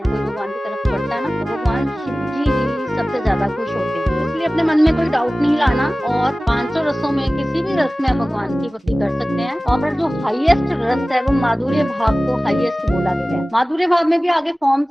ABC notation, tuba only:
X:1
M:2/4
L:1/8
Q:1/4=150
K:Db
V:1 name="Tuba" clef=bass
D,,2 z2 | D,,2 A,,,2 | D,,2 A,,,2 | D,,2 A,,,2 |
D,,2 B,,,2 | E,,2 B,,,2 | E,,2 B,,,2 | D,,2 A,,,2 |
D,, A,,, B,,, C,, | D,,2 A,,, z | B,,,2 C,, z | D,,2 B,,, z |
A,,,2 C,, z | D,,2 F,, z | B,,,2 A,, z | D,,2 A,,, z |
D,,2 A,,, z |]